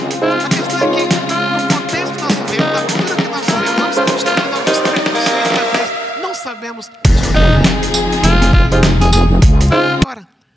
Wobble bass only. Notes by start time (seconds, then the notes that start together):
Already playing: C#2
0.51 C#2
1.88 C#2
2.29 A#1
2.59 A#1
3.48 A#1
3.78 A#1
4.67 C2
5.26 C2
5.75 C2
7.05 F1
7.34 F1
8.23 F1
8.53 F1
9.42 C#2